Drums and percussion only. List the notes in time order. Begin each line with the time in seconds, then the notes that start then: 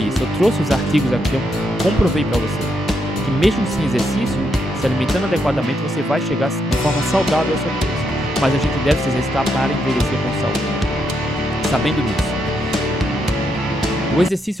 0.16 kick, closed hi-hat
0.43 closed hi-hat
0.71 kick, snare, closed hi-hat
0.85 snare
0.98 closed hi-hat
1.25 kick, closed hi-hat
1.52 closed hi-hat
1.79 snare, closed hi-hat
2.07 closed hi-hat
2.33 kick, closed hi-hat
2.61 closed hi-hat
2.88 kick, snare, closed hi-hat
3.16 closed hi-hat
3.43 kick, closed hi-hat
3.71 closed hi-hat
3.99 snare, closed hi-hat
4.26 closed hi-hat
4.54 kick, closed hi-hat
4.82 closed hi-hat
5.09 kick, snare, closed hi-hat
5.36 closed hi-hat
6.72 kick, crash
7.27 snare, ride bell
7.81 kick, ride bell
8.36 snare, ride bell
8.64 kick
8.91 kick, ride bell
9.46 snare, ride bell
9.88 snare
10.00 kick, ride bell
10.55 snare, ride bell
10.82 kick
11.10 ride bell
11.64 snare, ride bell
12.06 snare
12.19 kick, ride bell
12.73 snare, ride bell
13.01 kick
13.28 kick, ride bell
13.83 kick, snare, ride bell
14.25 snare